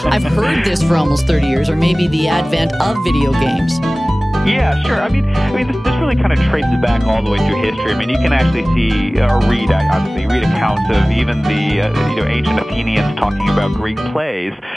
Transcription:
<<
  \new Staff \with { instrumentName = "Mandolin" } { \time 4/4 \key g \major \tempo 4 = 237 c''8 d''8 b'8 a'8 g'4 d''8 b'8 | c''8 d''8 e''8 fis''8 e''8 g'8 c''8 fis''8~ | fis''8 r4. \tuplet 3/2 { r8 g''8 fis''8 } e''8 c'''8 | cis'''8 b''8 a''8 g''8 a''8 cis''8 e''8 a''8 |
b''8 a''8 g''8 fis''8 g''8 fis''8 e''8 ees''8 | d''4. b'4. r4 | r2 g''4. e''8 | d''8 b'8 a'8 c''8 b'8 c''8 d''8 ees''8 |
e''8 d''8 c''8 b'8 c''8 r4. | d''8 g''8 \tuplet 3/2 { b''8 d'''8 c'''8 } b''8 a''8 g''8 fis''8 | e''8 fis''8 g''8 aes''8 \tuplet 3/2 { g''8 a''8 g''8 } fis''8 e''8 | d''8 e''8 fis''8 g''8 fis''8 d''8 b'8 c''8 |
d''8 fis'8 a'8 d''8 e''4 r4 | \tuplet 3/2 { d''8 g''8 b''8 } d'''8 b''4. r4 | }
  \new Staff \with { instrumentName = "Resonator guitar played with a steel bar" } { \time 4/4 \key g \major r1 | r1 | r8 a'8 c''8 d''8 r2 | r1 |
r1 | r2 r8 g'8 b'4 | r1 | r1 |
r1 | r1 | r1 | r1 |
r1 | r1 | }
  \new Staff \with { instrumentName = "Mandolin" } { \time 4/4 \key g \major r1 | r1 | r4 <a fis' d'' fis''>8 r4. <a fis' d'' fis''>8 r8 | r4 <a e' cis'' a''>8 r4. <a e' cis'' a''>8 r8 |
r4 <b g' d'' g''>8 r4. <b g' d'' g''>8 r8 | r4 <b g' d'' a''>8 r4. <b g' d'' a''>8 r8 | r4 <c' e' c'' g''>8 r4. <c' e' c'' g''>8 r8 | r4 <b g' d'' g''>8 r4. <b g' d'' g''>8 r8 |
r4 <c' e' c'' g''>8 r4. <c' e' c'' g''>8 r8 | r4 <b g' d'' g''>8 r4. <b g' d'' g''>8 r8 | r4 <c' e' c'' g''>8 r4. <c' e' c'' g''>8 r8 | r4 <a fis' d'' fis''>8 r4. <a fis' d'' fis''>8 r8 |
r4 <a fis' d'' fis''>8 r4. <a fis' d'' fis''>8 r8 | r4 <b g' d'' g''>8 r4. <b g' d'' g''>8 r8 | }
  \new Staff \with { instrumentName = "Steel-string acoustic guitar" } { \time 4/4 \key g \major << { r4 <e g c' e'>8 <c' e'>8 r4 <e g c' e'>4 | r4 <e g c' e'>4 r4 <e g c' e'>4 | r4 <d a d' fis'>4 r2 | r4 <e a cis' e'>8 <cis' e'>8 r4 <e a cis' e'>4 |
r4 <d g b g'>4 r4 <d g b g'>8 <b g'>8 | r4 <d g b g'>8 <b g'>8 r2 | r4 <e g c' e'>4 r2 | r4 <d g b g'>8 <b g'>8 r2 |
r4 <e g c' e'>4 r2 | r4 <d g b g'>8 <b g'>8 r4 <d g b g'>8 <b g'>8 | r4 <e g c' e'>8 <c' e'>8 r4 <e g c' e'>8 <c' e'>8 | r4 <d a d' fis'>4 r4 <d a d' fis'>8 <d' fis'>8 |
r4 <d a d' fis'>8 <d' fis'>8 r4 <d a d' fis'>8 <d' fis'>8 | r4 <d g b g'>4 r2 | } \\ { c2 g,2 | c2 g,2 | d2 c4 b,4 | a,2 e,2 |
g,2 d2 | g,2 a,4 b,4 | c2 b,4 a,4 | g,2 a,4 b,4 |
c2 b,4 a,4 | g,2 d2 | c2 g,2 | d2 a,2 |
d2 a,2 | g,2 a,4 b,4 | } >> }
  \new Staff \with { instrumentName = "Upright bass" } { \clef bass \time 4/4 \key g \major c,2 g,,2 | c,2 g,,2 | d,2 a,,2 | a,,2 e,,2 |
g,,2 d,2 | g,,2 a,,4 b,,4 | c,2 b,,4 a,,4 | g,,2 d,2 |
c,2 g,,2 | g,,2 d,2 | c,4 a,,4 b,,4 c,4 | d,2 a,,2 |
d,2 a,,2 | g,,2 d,2 | }
>>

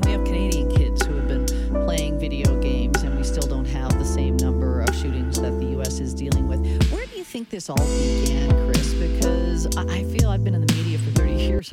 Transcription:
<<
  \new Staff \with { instrumentName = "Synth keys" } { \time 4/4 \key d \dorian \tempo 4 = 62 <g c' d' e' b'>4. r16 <g c' d' e' d''>8. <g c' d' e' b'>4~ <g c' d' e' b'>16 r16 | <g c' e' f' a'>4~ <g c' e' f' a'>16 r16 <g c' e' f' a'>4 <g c' e' f' a'>8 r4 | \key a \minor <a c' e' g' b'>8. <a c' e' g' b'>8. <a c' e' g' b'>4.~ <a c' e' g' b'>16 r16 <g aes ees' f' g' c''>8 | }
  \new Staff \with { instrumentName = "808-style bass" } { \clef bass \time 4/4 \key d \dorian a,,8. a,,4.~ a,,16 a,,4. | d,2~ d,8 d,8 r4 | \key a \minor a,,8. a,,4~ a,,16 e,8 a,4 c,8 | }
  \new DrumStaff \with { instrumentName = "Drums" } \drummode { \time 4/4 <hh bd>8 hh16 bd16 <hh ss>8 hh8 hh8 <hh bd>8 <hh ss>8 hh8 | <hh bd>8 hh8 <hh ss>8 hh8 hh8 <hh bd>8 <bd sn>4 | <cymc hh bd>8 hh16 bd16 <hh sn>8 hh8 hh8 <hh bd>8 <hh sn>8 <hh bd>8 | }
>>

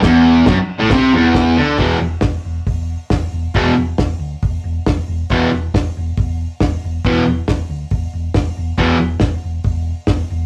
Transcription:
<<
  \new Staff \with { instrumentName = "Distorted electric guitar" } { \clef bass \time 4/4 \key c \lydian \tempo 4 = 137 e,4 fis,16 r8 a,16 c8 e,4 d8 | <e, b, e>8 r2. r8 | <e, b, e>8 r2. r8 | <e, b, e>8 r2. r8 |
<e, b, e>8 r2. r8 | <e, b, e>8 r2. r8 | }
  \new Staff \with { instrumentName = "Fingered electric bass" } { \clef bass \time 4/4 \key c \lydian e,,4 fis,,16 r8 a,,16 c,8 e,,4 d,8 | e,,8 e,,8 e,,8 e,,8 e,,4 e,,8 e,,8 | e,,8 e,,8 e,,8 d,8 e,,8 e,,8 e,,8 e,,8 | e,,8 e,,8 e,,8 e,,8 e,,4 e,,8 e,,8 |
e,,8 e,,8 e,,8 d,8 e,,8 e,,8 e,,8 e,,8 | e,,8 e,,8 e,,8 e,,8 e,,4 e,,8 e,,8 | }
  \new DrumStaff \with { instrumentName = "Drums" } \drummode { \time 4/4 <cymc bd sn>4 <cymc bd sn>4 <cymc bd sn>4 <cymc bd sn>4 | <hho bd>4 <hho bd sn>4 <hho bd>4 <hho bd sn>4 | <hho bd>4 <hho bd sn>4 <hho bd>4 <hho bd sn>4 | <hho bd>4 <hho bd sn>4 <hho bd>4 <hho bd sn>4 |
<hho bd>4 <hho bd sn>4 <hho bd>4 <hho bd sn>4 | <hho bd>4 <hho bd sn>4 <hho bd>4 <hho bd sn>4 | }
>>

